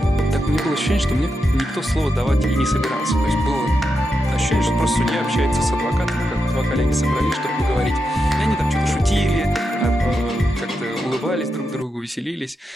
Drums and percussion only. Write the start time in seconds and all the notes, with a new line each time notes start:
0.03 kick, shaker
0.19 high bongo, claves, shaker
0.31 shaker
0.47 shaker
0.58 finger snap, high bongo, claves, shaker
0.75 high bongo, shaker
0.87 kick, shaker
1.03 claves, shaker
1.15 kick, shaker
1.31 shaker
1.43 kick, claves, shaker
1.59 finger snap, shaker
1.71 shaker
1.87 kick, claves, shaker
1.99 shaker
2.16 shaker
2.27 kick, shaker
2.44 high bongo, claves, shaker
2.55 shaker
2.72 shaker
2.84 finger snap, high bongo, claves, shaker
3.00 high bongo, shaker
3.12 kick, shaker
3.27 claves, shaker
3.40 kick, shaker
3.56 shaker
3.67 kick, claves, shaker
3.82 finger snap, shaker
3.96 shaker
4.12 claves, shaker
4.24 shaker
4.40 high bongo, shaker
4.51 kick, claves, shaker
4.67 high bongo, shaker
4.80 shaker
4.96 claves, shaker
5.07 finger snap, high bongo, shaker
5.24 high bongo, shaker
5.35 kick, claves, shaker
5.53 shaker
5.64 kick, shaker
5.80 claves, shaker
5.92 kick, shaker
6.08 finger snap, shaker
6.19 claves, shaker
6.37 shaker
6.47 shaker
6.64 claves, shaker
6.76 kick, shaker
6.92 high bongo, shaker
7.04 claves, shaker
7.20 shaker
7.32 finger snap, high bongo, shaker
7.49 high bongo, claves, shaker
7.59 kick, shaker
7.77 shaker
7.88 kick, claves, shaker
8.04 shaker
8.15 kick, shaker
8.31 finger snap, claves, shaker
8.44 shaker
8.59 shaker
8.71 claves, shaker
8.87 high bongo, shaker
9.00 kick, shaker
9.16 high bongo, claves, shaker
9.28 shaker
9.44 shaker
9.56 finger snap, high bongo, claves, shaker
9.71 high bongo, shaker
9.84 kick, shaker
10.00 claves, shaker
10.12 kick, cross-stick, shaker
10.27 cross-stick, shaker
10.40 kick, claves, shaker
10.56 cross-stick, shaker
10.68 cross-stick, shaker
10.84 claves, shaker
10.96 cross-stick, shaker
11.12 cross-stick, shaker
11.25 shaker
11.53 shaker
11.68 shaker